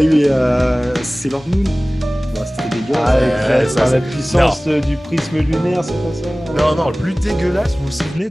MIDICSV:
0, 0, Header, 1, 6, 480
1, 0, Start_track
1, 0, Tempo, 705882
1, 163, Time_signature, 4, 2, 24, 8
1, 5571, End_track
2, 0, Start_track
2, 0, Title_t, "Alto saxophone"
2, 0, Program_c, 0, 65
2, 2091, Note_on_c, 0, 72, 110
2, 2329, Note_on_c, 0, 70, 96
2, 2339, Note_off_c, 0, 72, 0
2, 2479, Note_off_c, 0, 70, 0
2, 2484, Note_on_c, 0, 69, 83
2, 2521, Note_off_c, 0, 69, 0
2, 2571, Note_on_c, 0, 65, 93
2, 2814, Note_on_c, 0, 63, 81
2, 2824, Note_off_c, 0, 65, 0
2, 2901, Note_off_c, 0, 63, 0
2, 2909, Note_on_c, 0, 63, 57
2, 2960, Note_on_c, 0, 62, 77
2, 2970, Note_off_c, 0, 63, 0
2, 3765, Note_off_c, 0, 62, 0
2, 5571, End_track
3, 0, Start_track
3, 0, Title_t, "Grand piano"
3, 0, Program_c, 1, 0
3, 0, Note_on_c, 1, 56, 59
3, 0, Note_on_c, 1, 58, 51
3, 0, Note_on_c, 1, 63, 67
3, 0, Note_on_c, 1, 73, 83
3, 130, Note_off_c, 1, 56, 0
3, 132, Note_off_c, 1, 58, 0
3, 134, Note_off_c, 1, 63, 0
3, 150, Note_off_c, 1, 73, 0
3, 157, Note_on_c, 1, 51, 58
3, 160, Note_on_c, 1, 58, 54
3, 166, Note_on_c, 1, 62, 64
3, 853, Note_off_c, 1, 51, 0
3, 854, Note_off_c, 1, 58, 0
3, 857, Note_off_c, 1, 62, 0
3, 1115, Note_on_c, 1, 55, 64
3, 1122, Note_on_c, 1, 57, 59
3, 1125, Note_on_c, 1, 63, 70
3, 1373, Note_on_c, 1, 74, 90
3, 1463, Note_off_c, 1, 55, 0
3, 1467, Note_off_c, 1, 57, 0
3, 1468, Note_off_c, 1, 63, 0
3, 1601, Note_on_c, 1, 75, 93
3, 1615, Note_off_c, 1, 74, 0
3, 1754, Note_on_c, 1, 77, 92
3, 1760, Note_off_c, 1, 75, 0
3, 1978, Note_off_c, 1, 77, 0
3, 2067, Note_on_c, 1, 50, 65
3, 2074, Note_on_c, 1, 58, 64
3, 2079, Note_on_c, 1, 60, 60
3, 2088, Note_on_c, 1, 69, 75
3, 2390, Note_off_c, 1, 50, 0
3, 2394, Note_off_c, 1, 58, 0
3, 2396, Note_off_c, 1, 60, 0
3, 2400, Note_off_c, 1, 69, 0
3, 2462, Note_on_c, 1, 50, 68
3, 2467, Note_on_c, 1, 58, 66
3, 2477, Note_on_c, 1, 60, 65
3, 2480, Note_on_c, 1, 66, 63
3, 2510, Note_off_c, 1, 66, 0
3, 2523, Note_on_c, 1, 67, 71
3, 3245, Note_off_c, 1, 50, 0
3, 3247, Note_off_c, 1, 58, 0
3, 3252, Note_off_c, 1, 60, 0
3, 3275, Note_off_c, 1, 67, 0
3, 3747, Note_on_c, 1, 50, 85
3, 3754, Note_on_c, 1, 58, 72
3, 3757, Note_on_c, 1, 60, 78
3, 3765, Note_on_c, 1, 69, 92
3, 3965, Note_off_c, 1, 50, 0
3, 3969, Note_off_c, 1, 58, 0
3, 3970, Note_off_c, 1, 60, 0
3, 3974, Note_off_c, 1, 69, 0
3, 3983, Note_on_c, 1, 54, 84
3, 3990, Note_on_c, 1, 59, 78
3, 3996, Note_on_c, 1, 63, 73
3, 4000, Note_on_c, 1, 68, 93
3, 4308, Note_off_c, 1, 54, 0
3, 4311, Note_off_c, 1, 59, 0
3, 4314, Note_off_c, 1, 63, 0
3, 4316, Note_off_c, 1, 68, 0
3, 4383, Note_on_c, 1, 54, 81
3, 4387, Note_on_c, 1, 59, 76
3, 4395, Note_on_c, 1, 63, 78
3, 4402, Note_on_c, 1, 70, 78
3, 4431, Note_off_c, 1, 70, 0
3, 4446, Note_on_c, 1, 71, 93
3, 4944, Note_off_c, 1, 59, 0
3, 4947, Note_on_c, 1, 53, 92
3, 4954, Note_on_c, 1, 59, 83
3, 4956, Note_off_c, 1, 54, 0
3, 4961, Note_on_c, 1, 61, 85
3, 4962, Note_off_c, 1, 63, 0
3, 4965, Note_on_c, 1, 68, 96
3, 4988, Note_off_c, 1, 71, 0
3, 5571, Note_off_c, 1, 53, 0
3, 5571, Note_off_c, 1, 59, 0
3, 5571, Note_off_c, 1, 61, 0
3, 5571, Note_off_c, 1, 68, 0
3, 5571, End_track
4, 0, Start_track
4, 0, Title_t, "Upright bass"
4, 0, Program_c, 2, 32
4, 167, Note_on_c, 2, 36, 102
4, 621, Note_off_c, 2, 36, 0
4, 647, Note_on_c, 2, 34, 87
4, 1019, Note_off_c, 2, 34, 0
4, 1128, Note_on_c, 2, 29, 111
4, 1581, Note_off_c, 2, 29, 0
4, 1610, Note_on_c, 2, 35, 94
4, 1980, Note_off_c, 2, 35, 0
4, 2085, Note_on_c, 2, 34, 98
4, 2540, Note_off_c, 2, 34, 0
4, 2565, Note_on_c, 2, 36, 86
4, 3020, Note_off_c, 2, 36, 0
4, 3044, Note_on_c, 2, 41, 93
4, 3499, Note_off_c, 2, 41, 0
4, 3523, Note_on_c, 2, 33, 88
4, 3896, Note_off_c, 2, 33, 0
4, 4005, Note_on_c, 2, 32, 100
4, 4460, Note_off_c, 2, 32, 0
4, 4487, Note_on_c, 2, 39, 92
4, 4941, Note_off_c, 2, 39, 0
4, 4965, Note_on_c, 2, 37, 99
4, 5420, Note_off_c, 2, 37, 0
4, 5446, Note_on_c, 2, 31, 87
4, 5571, Note_off_c, 2, 31, 0
4, 5571, End_track
5, 0, Start_track
5, 0, Title_t, "Muted upright bass strokes"
5, 1040, Note_on_c, 9, 29, 46
5, 1108, Note_off_c, 9, 29, 0
5, 1998, Note_on_c, 9, 29, 49
5, 2066, Note_off_c, 9, 29, 0
5, 3916, Note_on_c, 9, 29, 46
5, 3984, Note_off_c, 9, 29, 0
5, 5571, End_track
6, 0, Start_track
6, 0, Title_t, "Drums"
6, 75, Note_on_c, 9, 82, 49
6, 79, Note_on_c, 9, 51, 47
6, 143, Note_off_c, 9, 82, 0
6, 147, Note_off_c, 9, 51, 0
6, 157, Note_on_c, 9, 82, 70
6, 165, Note_on_c, 9, 51, 68
6, 225, Note_off_c, 9, 82, 0
6, 233, Note_off_c, 9, 51, 0
6, 319, Note_on_c, 9, 63, 55
6, 319, Note_on_c, 9, 82, 43
6, 387, Note_off_c, 9, 63, 0
6, 387, Note_off_c, 9, 82, 0
6, 400, Note_on_c, 9, 36, 90
6, 404, Note_on_c, 9, 63, 48
6, 404, Note_on_c, 9, 64, 65
6, 404, Note_on_c, 9, 82, 51
6, 408, Note_on_c, 9, 51, 53
6, 414, Note_on_c, 9, 38, 33
6, 468, Note_off_c, 9, 36, 0
6, 472, Note_off_c, 9, 63, 0
6, 472, Note_off_c, 9, 64, 0
6, 472, Note_off_c, 9, 82, 0
6, 476, Note_off_c, 9, 51, 0
6, 482, Note_off_c, 9, 38, 0
6, 557, Note_on_c, 9, 63, 50
6, 557, Note_on_c, 9, 82, 47
6, 565, Note_on_c, 9, 51, 45
6, 568, Note_on_c, 9, 38, 34
6, 625, Note_off_c, 9, 63, 0
6, 625, Note_off_c, 9, 82, 0
6, 633, Note_off_c, 9, 51, 0
6, 636, Note_off_c, 9, 38, 0
6, 638, Note_on_c, 9, 82, 70
6, 649, Note_on_c, 9, 44, 53
6, 649, Note_on_c, 9, 51, 73
6, 650, Note_on_c, 9, 38, 106
6, 706, Note_off_c, 9, 82, 0
6, 717, Note_off_c, 9, 44, 0
6, 717, Note_off_c, 9, 51, 0
6, 718, Note_off_c, 9, 38, 0
6, 797, Note_on_c, 9, 82, 43
6, 865, Note_off_c, 9, 82, 0
6, 878, Note_on_c, 9, 64, 66
6, 878, Note_on_c, 9, 82, 45
6, 888, Note_on_c, 9, 51, 66
6, 946, Note_off_c, 9, 64, 0
6, 946, Note_off_c, 9, 82, 0
6, 956, Note_off_c, 9, 51, 0
6, 1036, Note_on_c, 9, 82, 42
6, 1039, Note_on_c, 9, 36, 105
6, 1040, Note_on_c, 9, 51, 41
6, 1104, Note_off_c, 9, 82, 0
6, 1107, Note_off_c, 9, 36, 0
6, 1108, Note_off_c, 9, 51, 0
6, 1116, Note_on_c, 9, 82, 67
6, 1126, Note_on_c, 9, 51, 75
6, 1184, Note_off_c, 9, 82, 0
6, 1194, Note_off_c, 9, 51, 0
6, 1276, Note_on_c, 9, 82, 45
6, 1344, Note_off_c, 9, 82, 0
6, 1360, Note_on_c, 9, 82, 47
6, 1368, Note_on_c, 9, 51, 60
6, 1428, Note_off_c, 9, 82, 0
6, 1436, Note_off_c, 9, 51, 0
6, 1516, Note_on_c, 9, 63, 79
6, 1516, Note_on_c, 9, 82, 58
6, 1517, Note_on_c, 9, 51, 41
6, 1584, Note_off_c, 9, 63, 0
6, 1584, Note_off_c, 9, 82, 0
6, 1585, Note_off_c, 9, 51, 0
6, 1601, Note_on_c, 9, 44, 54
6, 1601, Note_on_c, 9, 51, 79
6, 1605, Note_on_c, 9, 82, 63
6, 1669, Note_off_c, 9, 44, 0
6, 1669, Note_off_c, 9, 51, 0
6, 1673, Note_off_c, 9, 82, 0
6, 1746, Note_on_c, 9, 63, 72
6, 1746, Note_on_c, 9, 82, 50
6, 1761, Note_on_c, 9, 38, 86
6, 1814, Note_off_c, 9, 63, 0
6, 1814, Note_off_c, 9, 82, 0
6, 1829, Note_off_c, 9, 38, 0
6, 1844, Note_on_c, 9, 64, 71
6, 1844, Note_on_c, 9, 82, 49
6, 1845, Note_on_c, 9, 51, 65
6, 1850, Note_on_c, 9, 38, 103
6, 1912, Note_off_c, 9, 64, 0
6, 1912, Note_off_c, 9, 82, 0
6, 1913, Note_off_c, 9, 51, 0
6, 1918, Note_off_c, 9, 38, 0
6, 1995, Note_on_c, 9, 51, 51
6, 1998, Note_on_c, 9, 82, 52
6, 2002, Note_on_c, 9, 38, 96
6, 2063, Note_off_c, 9, 51, 0
6, 2066, Note_off_c, 9, 82, 0
6, 2070, Note_off_c, 9, 38, 0
6, 2075, Note_on_c, 9, 82, 63
6, 2082, Note_on_c, 9, 51, 66
6, 2084, Note_on_c, 9, 36, 108
6, 2143, Note_off_c, 9, 82, 0
6, 2150, Note_off_c, 9, 51, 0
6, 2152, Note_off_c, 9, 36, 0
6, 2240, Note_on_c, 9, 82, 36
6, 2308, Note_off_c, 9, 82, 0
6, 2325, Note_on_c, 9, 51, 53
6, 2327, Note_on_c, 9, 63, 44
6, 2327, Note_on_c, 9, 82, 45
6, 2331, Note_on_c, 9, 38, 31
6, 2393, Note_off_c, 9, 51, 0
6, 2395, Note_off_c, 9, 63, 0
6, 2395, Note_off_c, 9, 82, 0
6, 2399, Note_off_c, 9, 38, 0
6, 2479, Note_on_c, 9, 51, 42
6, 2481, Note_on_c, 9, 82, 45
6, 2547, Note_off_c, 9, 51, 0
6, 2549, Note_off_c, 9, 82, 0
6, 2565, Note_on_c, 9, 44, 49
6, 2565, Note_on_c, 9, 51, 66
6, 2566, Note_on_c, 9, 38, 106
6, 2566, Note_on_c, 9, 82, 62
6, 2633, Note_off_c, 9, 44, 0
6, 2633, Note_off_c, 9, 51, 0
6, 2634, Note_off_c, 9, 38, 0
6, 2634, Note_off_c, 9, 82, 0
6, 2722, Note_on_c, 9, 82, 41
6, 2790, Note_off_c, 9, 82, 0
6, 2802, Note_on_c, 9, 51, 60
6, 2805, Note_on_c, 9, 64, 58
6, 2805, Note_on_c, 9, 82, 40
6, 2870, Note_off_c, 9, 51, 0
6, 2873, Note_off_c, 9, 64, 0
6, 2873, Note_off_c, 9, 82, 0
6, 2956, Note_on_c, 9, 51, 38
6, 2957, Note_on_c, 9, 36, 98
6, 2962, Note_on_c, 9, 82, 38
6, 3024, Note_off_c, 9, 51, 0
6, 3025, Note_off_c, 9, 36, 0
6, 3030, Note_off_c, 9, 82, 0
6, 3041, Note_on_c, 9, 82, 65
6, 3042, Note_on_c, 9, 51, 67
6, 3109, Note_off_c, 9, 82, 0
6, 3110, Note_off_c, 9, 51, 0
6, 3199, Note_on_c, 9, 38, 30
6, 3200, Note_on_c, 9, 82, 45
6, 3267, Note_off_c, 9, 38, 0
6, 3268, Note_off_c, 9, 82, 0
6, 3283, Note_on_c, 9, 51, 59
6, 3283, Note_on_c, 9, 82, 42
6, 3284, Note_on_c, 9, 36, 84
6, 3351, Note_off_c, 9, 51, 0
6, 3351, Note_off_c, 9, 82, 0
6, 3352, Note_off_c, 9, 36, 0
6, 3431, Note_on_c, 9, 51, 39
6, 3438, Note_on_c, 9, 63, 74
6, 3438, Note_on_c, 9, 82, 52
6, 3499, Note_off_c, 9, 51, 0
6, 3506, Note_off_c, 9, 63, 0
6, 3506, Note_off_c, 9, 82, 0
6, 3518, Note_on_c, 9, 44, 50
6, 3518, Note_on_c, 9, 51, 72
6, 3523, Note_on_c, 9, 38, 109
6, 3528, Note_on_c, 9, 82, 58
6, 3586, Note_off_c, 9, 44, 0
6, 3586, Note_off_c, 9, 51, 0
6, 3591, Note_off_c, 9, 38, 0
6, 3596, Note_off_c, 9, 82, 0
6, 3668, Note_on_c, 9, 36, 91
6, 3668, Note_on_c, 9, 63, 63
6, 3668, Note_on_c, 9, 82, 48
6, 3736, Note_off_c, 9, 36, 0
6, 3736, Note_off_c, 9, 63, 0
6, 3736, Note_off_c, 9, 82, 0
6, 3760, Note_on_c, 9, 51, 63
6, 3765, Note_on_c, 9, 38, 36
6, 3766, Note_on_c, 9, 64, 61
6, 3766, Note_on_c, 9, 82, 41
6, 3828, Note_off_c, 9, 51, 0
6, 3833, Note_off_c, 9, 38, 0
6, 3834, Note_off_c, 9, 64, 0
6, 3834, Note_off_c, 9, 82, 0
6, 3910, Note_on_c, 9, 51, 44
6, 3918, Note_on_c, 9, 82, 49
6, 3978, Note_off_c, 9, 51, 0
6, 3986, Note_off_c, 9, 82, 0
6, 3996, Note_on_c, 9, 82, 64
6, 3999, Note_on_c, 9, 51, 72
6, 4064, Note_off_c, 9, 82, 0
6, 4067, Note_off_c, 9, 51, 0
6, 4157, Note_on_c, 9, 82, 38
6, 4225, Note_off_c, 9, 82, 0
6, 4241, Note_on_c, 9, 51, 48
6, 4244, Note_on_c, 9, 63, 44
6, 4244, Note_on_c, 9, 82, 45
6, 4247, Note_on_c, 9, 38, 30
6, 4309, Note_off_c, 9, 51, 0
6, 4312, Note_off_c, 9, 63, 0
6, 4312, Note_off_c, 9, 82, 0
6, 4315, Note_off_c, 9, 38, 0
6, 4395, Note_on_c, 9, 51, 45
6, 4395, Note_on_c, 9, 82, 43
6, 4463, Note_off_c, 9, 51, 0
6, 4463, Note_off_c, 9, 82, 0
6, 4476, Note_on_c, 9, 82, 63
6, 4480, Note_on_c, 9, 44, 49
6, 4480, Note_on_c, 9, 51, 66
6, 4481, Note_on_c, 9, 38, 102
6, 4544, Note_off_c, 9, 82, 0
6, 4548, Note_off_c, 9, 44, 0
6, 4548, Note_off_c, 9, 51, 0
6, 4549, Note_off_c, 9, 38, 0
6, 4631, Note_on_c, 9, 82, 41
6, 4699, Note_off_c, 9, 82, 0
6, 4716, Note_on_c, 9, 64, 58
6, 4716, Note_on_c, 9, 82, 45
6, 4720, Note_on_c, 9, 51, 60
6, 4784, Note_off_c, 9, 64, 0
6, 4784, Note_off_c, 9, 82, 0
6, 4788, Note_off_c, 9, 51, 0
6, 4871, Note_on_c, 9, 82, 39
6, 4875, Note_on_c, 9, 36, 93
6, 4875, Note_on_c, 9, 51, 38
6, 4939, Note_off_c, 9, 82, 0
6, 4943, Note_off_c, 9, 36, 0
6, 4943, Note_off_c, 9, 51, 0
6, 4954, Note_on_c, 9, 82, 58
6, 4959, Note_on_c, 9, 51, 71
6, 5022, Note_off_c, 9, 82, 0
6, 5027, Note_off_c, 9, 51, 0
6, 5110, Note_on_c, 9, 82, 43
6, 5118, Note_on_c, 9, 38, 30
6, 5178, Note_off_c, 9, 82, 0
6, 5186, Note_off_c, 9, 38, 0
6, 5192, Note_on_c, 9, 82, 46
6, 5203, Note_on_c, 9, 36, 89
6, 5205, Note_on_c, 9, 51, 61
6, 5260, Note_off_c, 9, 82, 0
6, 5271, Note_off_c, 9, 36, 0
6, 5273, Note_off_c, 9, 51, 0
6, 5348, Note_on_c, 9, 63, 73
6, 5348, Note_on_c, 9, 82, 51
6, 5353, Note_on_c, 9, 51, 41
6, 5416, Note_off_c, 9, 63, 0
6, 5416, Note_off_c, 9, 82, 0
6, 5421, Note_off_c, 9, 51, 0
6, 5437, Note_on_c, 9, 44, 51
6, 5437, Note_on_c, 9, 51, 71
6, 5439, Note_on_c, 9, 82, 56
6, 5442, Note_on_c, 9, 38, 111
6, 5505, Note_off_c, 9, 44, 0
6, 5505, Note_off_c, 9, 51, 0
6, 5507, Note_off_c, 9, 82, 0
6, 5510, Note_off_c, 9, 38, 0
6, 5571, End_track
0, 0, End_of_file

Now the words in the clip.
eu euh, Sailor Moon. Bon, C'était Ah, dégueulasse. Ouais, exact. ça, Par la puissance euh, du prisme lunaire, c'est pas ça Non, non, le plus dégueulasse, vous vous souvenez